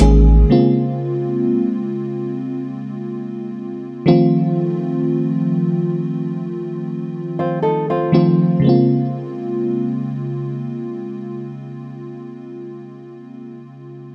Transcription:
0.00 0.44 A1 medium
0.00 0.34 D#3 medium
0.00 0.34 G#3 medium
0.00 0.47 A#3 medium
0.00 0.34 A#3 medium
0.00 0.35 C#4 medium
0.00 0.47 D#4 medium
0.00 0.35 G#4 medium
0.00 closed hi-hat medium
0.50 1.84 C#3 medium
0.50 1.84 G#3 medium
0.50 1.84 A#3 medium
0.50 1.85 C4 medium
0.50 1.85 F4 medium
4.06 5.70 D#3 medium
4.06 5.70 F3 medium
4.06 5.70 A3 medium
4.06 5.71 C4 medium
4.06 5.71 F4 loud
7.39 7.62 C4 medium
7.39 7.61 F4 medium
7.62 7.89 D#4 medium
7.62 7.89 A4 medium
7.90 8.61 C4 medium
7.90 8.61 F4 medium
8.12 8.47 D#3 medium
8.12 8.48 F3 medium
8.12 8.48 A3 medium
8.12 8.48 C4 medium
8.12 8.48 F4 medium
8.60 12.01 C#3 medium
8.60 12.03 G#3 medium
8.64 12.05 A#3 medium
8.64 12.08 C4 medium
8.69 12.10 F4 medium

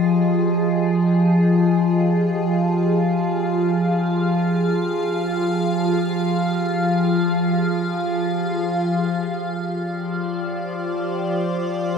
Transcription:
0.00 8.82 F3 medium
0.00 8.86 F4 medium
0.00 8.85 G4 medium
0.00 8.82 G#4 medium
0.00 2.55 D#5 medium
2.21 11.98 F5 medium
8.83 11.98 F3 medium
9.22 11.98 F4 medium
9.61 11.98 G4 medium
9.68 11.98 D5 medium
9.78 11.98 C5 medium

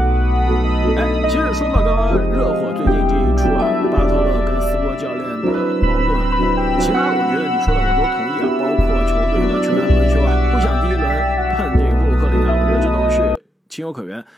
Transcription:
0.00 1.70 B1 loud
0.00 0.42 F#3 medium
0.00 0.43 A3 medium
0.00 0.43 B3 medium
0.00 0.44 D#4 medium
0.00 0.45 A4 medium
0.00 2.09 A4 medium
0.00 0.60 F#5 loud
0.00 2.09 B5 medium
0.00 2.83 D#6 medium
0.46 0.81 F#3 medium
0.46 0.81 A3 medium
0.46 0.82 B3 medium
0.46 0.83 D#4 medium
0.51 0.83 A4 medium
0.64 1.18 D#5 loud
0.84 2.11 F#3 medium
0.84 2.11 A3 medium
0.84 2.12 B3 medium
0.84 0.91 D4 medium
0.88 2.13 A4 medium
0.94 2.12 D#4 medium
1.23 1.93 D#5 loud
1.75 2.46 F1 loud
1.97 2.14 E5 medium
2.10 2.80 F3 medium
2.10 2.81 G#3 medium
2.10 2.85 G#3 medium
2.10 2.81 C4 medium
2.10 2.82 D#4 medium
2.10 2.70 D#5 loud
2.10 2.85 F5 medium
2.14 2.82 G4 medium
2.85 3.24 E1 loud
2.85 3.39 G3 medium
2.85 3.39 B3 medium
2.85 3.40 D4 medium
2.85 3.40 E4 medium
2.85 5.42 D5 medium
2.85 5.42 E5 medium
2.85 3.32 G5 loud
2.85 11.71 E6 medium
2.89 3.41 G4 medium
3.23 3.46 B1 loud
3.37 3.63 G5 loud
3.43 3.59 E1 loud
3.43 3.77 F#3 medium
3.43 3.78 B3 medium
3.43 3.78 D4 medium
3.43 3.79 E4 medium
3.48 3.80 A4 medium
3.60 3.98 E5 loud
3.60 4.61 A5 medium
3.80 5.16 B3 medium
3.80 5.17 D4 medium
3.80 5.17 E4 medium
3.80 5.16 F#4 medium
3.84 5.18 G4 medium
3.97 4.88 E1 loud
3.97 5.42 D5 loud
5.43 6.31 F#3 medium
5.43 6.32 C4 medium
5.43 8.38 C4 medium
5.43 6.33 D4 medium
5.43 6.33 E4 medium
5.43 8.38 B5 medium
5.48 5.54 A#4 medium
5.54 6.37 B4 loud
5.82 6.89 D1 loud
5.82 6.28 B5 loud
6.32 6.55 B5 loud
6.38 6.73 F#3 medium
6.38 6.74 C4 medium
6.38 6.74 D4 medium
6.38 6.75 E4 medium
6.43 6.75 B4 medium
6.57 6.91 G5 loud
6.75 8.12 F#3 medium
6.75 8.12 C4 medium
6.75 8.13 D4 medium
6.75 8.13 E4 medium
6.80 8.14 B4 medium
6.94 7.64 F#5 loud
7.67 8.02 C1 loud
7.67 8.44 F#5 loud
8.04 8.74 B5 medium
8.39 9.28 B3 medium
8.39 9.29 D4 medium
8.39 9.29 E4 medium
8.39 9.28 F#4 medium
8.39 11.71 D5 medium
8.39 11.71 E5 medium
8.39 9.53 E5 loud
8.44 9.30 G4 medium
8.78 9.49 E1 loud
9.35 9.70 F#3 medium
9.35 9.70 B3 medium
9.35 9.71 D4 medium
9.35 9.71 E4 medium
9.40 9.72 F#4 medium
9.54 10.07 D5 medium
9.72 11.08 G3 medium
9.72 11.09 B3 medium
9.72 11.09 D4 medium
9.72 11.10 E4 medium
9.77 11.11 G4 medium
9.89 11.70 B1 loud
10.12 10.18 D5 medium
10.27 10.65 F#5 loud
10.63 11.39 G5 loud
10.63 11.65 E6 medium
10.91 11.87 A6 medium
11.10 12.07 B6 medium
11.38 12.11 F#5 medium
11.73 13.35 B1 loud
11.73 12.27 F#3 medium
11.73 12.28 A3 medium
11.73 12.28 B3 medium
11.73 12.29 D#4 medium
11.73 13.35 B4 medium
11.73 13.35 A5 medium
11.73 13.35 D#6 medium
11.77 12.30 A4 medium
12.31 12.66 F#3 medium
12.31 12.66 A3 medium
12.31 12.67 B3 medium
12.31 12.68 D#4 medium
12.36 12.68 A4 medium
12.48 12.88 E5 loud
12.69 13.35 F#3 medium
12.69 13.35 A3 medium
12.69 13.35 B3 medium
12.69 13.35 D#4 medium
12.73 13.35 F#4 medium
12.86 13.35 D#5 loud

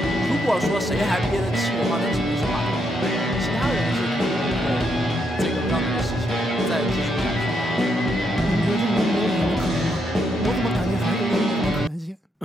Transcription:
0.02 0.32 E2 medium
0.02 0.33 E3 loud
0.02 1.20 B5 loud
0.02 kick loud
0.02 crash medium
0.34 0.58 E2 medium
0.34 crash medium
0.63 0.87 E2 medium
0.63 snare loud
0.63 crash medium
0.92 1.23 B2 medium
0.92 1.24 B3 medium
0.92 kick medium
0.92 crash medium
1.23 1.48 E2 medium
1.23 kick loud
1.23 crash medium
1.53 2.11 A#2 loud
1.53 2.12 A#3 loud
1.53 1.68 B5 loud
1.53 crash medium
1.83 snare loud
1.83 crash medium
1.99 2.13 B5 medium
2.12 2.41 D3 medium
2.12 2.42 D4 loud
2.12 2.42 E5 medium
2.12 kick medium
2.12 snare soft
2.12 crash medium
2.42 2.71 G2 loud
2.42 2.72 G3 loud
2.42 2.72 B4 loud
2.42 kick loud
2.42 crash medium
2.71 3.01 E2 medium
2.71 3.02 E3 loud
2.71 crash medium
3.02 3.31 B2 loud
3.02 3.32 B3 loud
3.02 3.31 G#5 medium
3.02 3.32 B5 loud
3.02 snare loud
3.02 crash medium
3.33 3.62 G2 medium
3.33 3.63 G3 loud
3.33 3.60 G#5 medium
3.33 3.62 B5 medium
3.33 kick medium
3.33 crash medium
3.62 3.91 E2 medium
3.62 3.92 E3 loud
3.62 3.90 G#5 medium
3.62 3.92 B5 medium
3.62 kick loud
3.62 crash medium
3.91 4.21 A#2 loud
3.91 4.22 A#3 loud
3.91 4.19 E5 medium
3.91 4.21 G5 loud
3.91 crash medium
4.20 4.80 E2 loud
4.20 4.81 E3 loud
4.20 4.49 E5 medium
4.20 4.51 G5 loud
4.20 snare loud
4.20 crash loud
4.51 kick medium
4.51 crash medium
4.55 4.81 E5 medium
4.55 4.83 G5 loud
4.80 5.10 E2 loud
4.80 5.11 E3 loud
4.80 kick loud
4.80 crash medium
4.84 6.57 G#5 loud
5.10 5.35 E2 medium
5.10 crash medium
5.39 5.65 E2 medium
5.39 snare loud
5.39 crash medium
5.69 5.99 B2 loud
5.69 6.00 B3 loud
5.69 kick medium
5.69 crash medium
5.99 6.24 E2 medium
5.99 kick loud
5.99 crash medium
6.28 6.88 A#2 loud
6.28 6.89 A#3 loud
6.28 crash medium
6.58 snare loud
6.58 crash medium
6.88 7.19 D3 loud
6.88 7.19 D4 loud
6.88 7.05 E5 loud
6.88 kick medium
6.88 snare soft
6.88 crash medium
7.08 7.35 G5 medium
7.18 7.47 G2 medium
7.18 7.48 G3 loud
7.18 kick loud
7.18 crash medium
7.36 7.50 B5 loud
7.48 7.77 E2 medium
7.48 7.78 E3 medium
7.48 crash medium
7.53 8.66 B5 loud
7.78 8.07 B2 loud
7.78 8.08 B3 loud
7.78 snare loud
7.78 crash medium
8.06 8.36 G2 medium
8.06 8.37 G3 medium
8.06 kick medium
8.06 crash medium
8.37 8.66 E2 loud
8.37 8.67 E3 loud
8.37 kick loud
8.37 crash medium
8.67 8.96 A#2 loud
8.67 8.97 A#3 loud
8.67 crash medium
8.97 9.55 E2 loud
8.97 9.56 E3 loud
8.97 snare loud
8.97 crash loud
9.27 snare medium
9.41 floor tom medium
9.56 9.85 E2 loud
9.56 9.86 E3 loud
9.56 kick loud
9.56 crash loud
9.56 crash medium
9.86 10.10 E2 medium
9.86 crash medium
10.15 10.40 E2 medium
10.15 snare loud
10.15 crash medium
10.44 10.73 B2 medium
10.44 10.74 B3 loud
10.44 kick loud
10.44 crash medium
10.75 10.99 E2 medium
10.75 kick medium
10.75 crash medium
11.02 11.62 A#2 loud
11.02 11.63 A#3 loud
11.02 crash medium
11.33 snare loud
11.33 crash medium
11.62 11.87 D3 loud
11.62 11.87 D4 loud
11.62 kick loud
11.62 snare soft
11.62 crash medium

